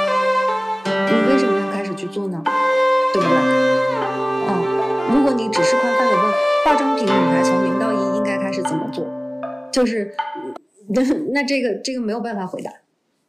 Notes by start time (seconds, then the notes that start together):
Already playing: G3
0.08 C5
0.48 A4
0.84 G3 G4 A4
1.07 D4
2.46 C5, high woodblock
3.17 D5
3.21 C3 C5
3.25 low woodblock
3.96 A4
4.01 G4, high woodblock
4.63 A4
4.79 A4, low woodblock
4.90 G4
4.99 F4
5.09 G4
5.56 C5, high woodblock
6.13 D5
6.32 low woodblock
6.69 A4
7.07 C3 C5, high woodblock
7.68 D5
7.88 low woodblock
8.65 high woodblock
9.43 low woodblock
10.19 high woodblock